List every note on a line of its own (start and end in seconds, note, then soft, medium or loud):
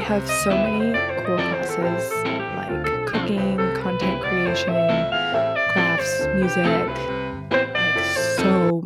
0.00 0.37 C4 medium
0.00 0.37 E4 medium
0.00 0.37 G4 medium
0.00 0.37 B4 medium
0.07 0.33 C2 loud
0.07 0.38 C3 medium
0.29 0.51 D#5 loud
0.40 0.48 D2 medium
0.49 0.68 D2 medium
0.49 0.61 B3 medium
0.49 0.77 C4 medium
0.49 0.77 E4 medium
0.49 0.61 E4 medium
0.49 0.78 G4 medium
0.49 0.61 G4 medium
0.49 0.78 B4 medium
0.49 0.61 B4 medium
0.49 0.66 E5 loud
0.65 0.79 B4 loud
0.72 0.90 G1 medium
0.72 0.90 B2 medium
0.80 0.94 C5 medium
0.93 1.17 F1 loud
0.93 1.12 A2 medium
0.93 1.07 C4 medium
0.93 1.08 E4 medium
0.93 1.08 F4 medium
0.93 1.08 A4 medium
0.93 1.11 D5 loud
1.10 1.27 C5 medium
1.15 1.39 A1 medium
1.15 1.29 C4 medium
1.15 1.30 E4 medium
1.15 1.30 F4 medium
1.15 1.30 C5 medium
1.25 1.41 D#5 loud
1.36 1.56 F1 loud
1.36 1.56 F2 medium
1.36 1.48 F3 medium
1.36 1.64 C4 medium
1.36 1.49 C4 medium
1.36 1.64 E4 medium
1.36 1.49 E4 medium
1.36 1.65 F4 medium
1.36 1.65 A4 medium
1.36 1.49 A4 medium
1.36 1.55 D5 loud
1.54 1.71 C5 medium
1.60 1.78 G#1 medium
1.60 1.78 E2 medium
1.69 1.84 A4 medium
1.80 2.00 A1 loud
1.80 2.00 A2 medium
1.80 2.08 C4 medium
1.80 2.09 E4 medium
1.80 2.09 G4 medium
1.80 2.09 A4 loud
1.80 2.10 C5 medium
2.11 2.38 A4 medium
2.15 2.41 A1 medium
2.25 2.36 G3 medium
2.25 2.53 C4 medium
2.25 2.36 C4 medium
2.25 2.36 E4 medium
2.25 2.53 E4 medium
2.25 2.53 G4 medium
2.25 2.36 A4 medium
2.25 2.54 A4 medium
2.40 2.70 G4 medium
2.48 2.66 G1 medium
2.48 2.66 G2 medium
2.69 2.88 D2 loud
2.69 2.83 C4 medium
2.69 2.83 D4 medium
2.69 2.84 F4 medium
2.69 2.84 A4 medium
2.84 3.25 A4 medium
2.92 3.10 B1 medium
2.92 3.05 C4 medium
2.92 3.06 D4 medium
2.92 3.06 F4 medium
2.92 3.06 A4 medium
3.13 3.31 B1 medium
3.13 3.24 F3 medium
3.13 3.35 C4 medium
3.13 3.24 C4 medium
3.13 3.36 D4 medium
3.13 3.24 D4 loud
3.13 3.36 F4 medium
3.13 3.25 A4 loud
3.13 3.36 A4 medium
3.36 3.54 C2 loud
3.36 3.54 G2 medium
3.36 3.89 C4 medium
3.36 3.89 E4 medium
3.36 3.89 G4 medium
3.36 3.89 B4 medium
3.58 3.84 C2 loud
3.58 3.89 C3 medium
3.58 3.83 A4 medium
3.81 4.26 B4 medium
3.91 3.99 B1 medium
4.00 4.20 C2 medium
4.00 4.12 G3 medium
4.00 4.28 C4 medium
4.00 4.12 C4 medium
4.00 4.28 E4 medium
4.00 4.12 E4 loud
4.00 4.29 G4 medium
4.00 4.29 B4 medium
4.00 4.12 B4 medium
4.24 4.41 C2 medium
4.24 4.41 B2 medium
4.24 4.48 D5 medium
4.45 4.67 F1 loud
4.45 4.63 A2 medium
4.45 4.59 C4 medium
4.45 4.60 E4 medium
4.45 4.60 F4 medium
4.45 4.60 A4 medium
4.45 4.70 C5 loud
4.67 4.85 A1 medium
4.67 4.81 C4 medium
4.67 4.81 E4 medium
4.67 4.81 F4 medium
4.67 4.82 A4 medium
4.67 5.11 E5 loud
4.88 5.06 C2 medium
4.88 5.07 F2 medium
4.88 4.99 A3 loud
4.88 5.16 C4 medium
4.88 5.00 C4 medium
4.88 5.16 E4 medium
4.88 5.00 E4 loud
4.88 5.16 F4 medium
4.88 5.16 A4 medium
4.88 5.00 A4 loud
5.11 5.28 G#1 medium
5.11 5.29 E2 medium
5.11 5.36 F5 loud
5.32 5.50 A1 loud
5.32 5.51 A2 medium
5.32 5.59 C4 loud
5.32 5.60 E4 medium
5.32 5.60 G4 medium
5.32 5.60 A4 loud
5.32 5.58 E5 loud
5.56 6.01 D5 loud
5.66 5.92 A1 loud
5.76 5.87 G3 medium
5.76 6.03 C4 medium
5.76 5.87 C4 medium
5.76 6.04 E4 medium
5.76 5.87 E4 medium
5.76 6.04 G4 medium
5.76 6.04 A4 medium
5.76 5.87 A4 loud
5.98 6.16 G1 medium
5.98 6.16 G2 medium
5.98 6.44 C5 medium
6.19 6.44 D2 loud
6.19 6.33 C4 medium
6.19 6.33 D4 medium
6.19 6.33 F4 medium
6.19 6.34 A4 medium
6.42 6.60 B1 medium
6.42 6.55 C4 medium
6.42 6.55 D4 medium
6.42 6.56 F4 medium
6.42 6.69 G4 medium
6.42 6.56 B4 medium
6.63 6.82 B1 medium
6.63 6.74 A3 medium
6.63 6.84 C4 medium
6.63 6.75 C4 medium
6.63 6.86 D4 medium
6.63 6.86 F4 medium
6.63 6.75 F4 medium
6.63 6.75 A4 loud
6.63 6.89 A4 medium
6.63 6.86 B4 medium
6.86 7.03 C2 loud
6.86 7.03 G2 medium
6.86 7.38 C4 medium
6.86 7.39 E4 medium
6.86 7.39 G4 medium
6.86 7.39 B4 medium
6.86 7.30 B4 medium
7.08 7.32 C2 loud
7.08 7.38 C3 medium
7.31 7.47 G1 medium
7.51 7.69 A1 medium
7.51 7.61 B3 medium
7.51 7.78 C4 medium
7.51 7.78 E4 medium
7.51 7.62 E4 loud
7.51 7.78 G4 medium
7.51 7.62 G4 medium
7.51 7.78 B4 medium
7.51 7.62 B4 loud
7.51 7.63 C5 loud
7.73 7.91 A1 medium
7.73 7.91 B2 medium
7.73 8.18 D5 loud
7.94 8.12 F1 loud
7.94 8.12 A2 medium
7.94 8.08 C4 medium
7.94 8.08 E4 medium
7.94 8.08 F4 medium
7.94 8.09 A4 medium
8.15 8.34 A1 medium
8.15 8.29 C4 medium
8.15 8.30 E4 medium
8.15 8.30 F4 medium
8.15 8.30 A4 medium
8.15 8.40 C5 loud
8.37 8.55 F1 loud
8.37 8.56 F2 medium
8.37 8.48 F3 medium
8.37 8.65 C4 medium
8.37 8.49 C4 medium
8.37 8.65 D#4 medium
8.37 8.49 D#4 medium
8.37 8.65 F4 medium
8.37 8.70 A4 medium
8.37 8.65 A4 medium
8.37 8.49 A4 medium
8.60 8.70 A1 medium
8.60 8.70 D#2 medium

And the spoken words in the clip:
have so many cool classes like cooking, content creation, crafts, music, like so